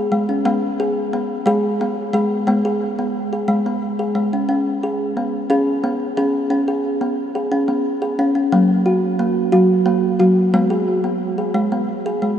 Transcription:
0.00 0.29 G#4 medium
0.12 0.42 G#3 medium
0.29 0.46 C#4 medium
0.45 1.43 G#3 medium
0.45 0.79 B3 medium
0.80 1.13 G#4 medium
1.13 1.47 B3 medium
1.46 2.10 G#3 medium
1.46 1.81 G#4 loud
1.81 2.14 B3 medium
2.13 2.44 G#3 medium
2.13 2.48 G#4 medium
2.47 3.44 G#3 medium
2.47 2.65 B3 medium
2.65 2.98 G#4 medium
2.99 3.32 B3 medium
3.33 3.66 G#4 medium
3.48 4.12 G#3 loud
3.66 3.99 B3 medium
3.99 4.33 G#4 medium
4.15 4.46 G#3 medium
4.33 4.48 C#4 medium
4.49 5.46 C#4 medium
4.83 5.17 G#4 medium
5.17 5.50 B3 medium
5.50 6.13 C#4 medium
5.50 5.84 G#4 medium
5.84 6.17 B3 medium
6.17 6.48 C#4 medium
6.17 6.51 G#4 medium
6.50 6.67 C#4 medium
6.68 7.01 G#4 medium
7.01 7.35 B3 medium
7.35 7.69 G#4 medium
7.52 8.15 C#4 medium
7.68 8.02 B3 medium
8.02 8.36 G#4 medium
8.19 8.34 C#4 medium
8.35 8.52 C#4 medium
8.52 9.49 F#3 loud
8.52 8.86 A#3 medium
8.86 9.19 F#4 medium
9.19 9.53 A#3 medium
9.52 10.16 F#3 medium
9.52 9.86 F#4 medium
9.86 10.20 A#3 medium
10.20 10.50 F#3 medium
10.20 10.53 F#4 medium
10.54 11.50 G#3 medium
10.54 10.71 B3 medium
10.70 11.04 G#4 medium
11.04 11.38 B3 medium
11.38 11.71 G#4 medium
11.54 12.18 G#3 medium
11.72 12.05 B3 medium
12.06 12.38 G#4 medium
12.22 12.38 G#3 medium

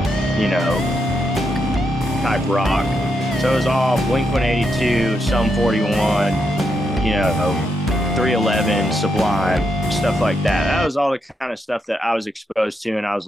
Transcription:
0.04 0.45 C1 loud
0.04 1.34 C2 medium
0.04 1.34 G2 medium
0.04 1.37 C3 loud
0.04 5.22 C4 medium
0.04 5.22 G4 medium
0.04 5.23 D#5 medium
0.04 0.73 D#5 medium
0.04 kick loud
0.04 crash loud
0.59 snare soft
0.70 0.94 D#1 medium
0.70 1.37 F5 loud
0.70 open hi-hat medium
1.08 1.25 F1 medium
1.34 1.74 G1 loud
1.34 2.63 C2 medium
1.34 2.64 G2 medium
1.34 2.65 C3 medium
1.34 1.76 G5 loud
1.34 snare loud
1.34 open hi-hat medium
1.74 2.37 G5 loud
1.74 kick medium
2.01 2.40 A1 loud
2.01 open hi-hat medium
2.64 3.05 A#1 loud
2.64 3.94 C2 medium
2.64 3.95 G2 loud
2.64 3.95 C3 medium
2.64 3.37 F5 loud
2.64 kick loud
2.64 open hi-hat medium
3.20 snare soft
3.31 3.71 A1 medium
3.31 open hi-hat medium
3.37 3.66 D#5 loud
3.70 3.94 G5 loud
3.96 4.36 G1 loud
3.96 5.25 C2 medium
3.96 5.25 G2 medium
3.96 5.26 C3 medium
3.96 4.37 G5 loud
3.96 snare loud
3.96 open hi-hat medium
4.36 4.63 F5 loud
4.36 kick loud
4.61 5.01 D#1 loud
4.61 5.11 D#5 loud
4.61 open hi-hat medium
5.27 5.67 G1 medium
5.27 6.56 G2 medium
5.27 6.56 D3 loud
5.27 10.44 G3 medium
5.27 6.58 G3 loud
5.27 10.44 D4 medium
5.27 10.44 A4 medium
5.27 5.95 D5 medium
5.27 kick loud
5.27 open hi-hat medium
5.92 6.16 A#1 medium
5.92 6.55 F5 loud
5.92 open hi-hat medium
6.32 6.48 C2 medium
6.56 6.98 D2 loud
6.56 7.86 G2 medium
6.56 7.86 D3 medium
6.56 7.89 G3 loud
6.56 6.97 G5 loud
6.56 snare loud
6.56 open hi-hat medium
6.97 7.58 G5 medium
6.97 kick loud
7.23 7.62 D#2 medium
7.23 open hi-hat medium
7.87 8.27 F2 medium
7.87 9.15 G2 medium
7.87 9.16 D3 medium
7.87 9.18 G3 loud
7.87 kick loud
7.87 open hi-hat medium
7.91 8.90 F5 medium
8.41 snare soft
8.53 8.93 D#2 loud
8.53 open hi-hat medium
8.91 9.15 G5 loud
9.16 9.58 D2 loud
9.16 10.45 G2 medium
9.16 10.46 D3 medium
9.16 10.49 G3 medium
9.16 9.55 G5 loud
9.16 snare loud
9.16 open hi-hat medium
9.55 10.17 F5 medium
9.55 kick medium
9.83 10.23 A#1 loud
9.83 open hi-hat medium
10.46 10.87 C1 loud
10.46 10.90 C2 medium
10.46 10.90 G2 loud
10.46 10.90 C4 medium
10.46 10.90 G4 medium
10.46 10.90 D#5 medium
10.46 kick loud
10.46 crash loud
10.50 10.90 C3 loud

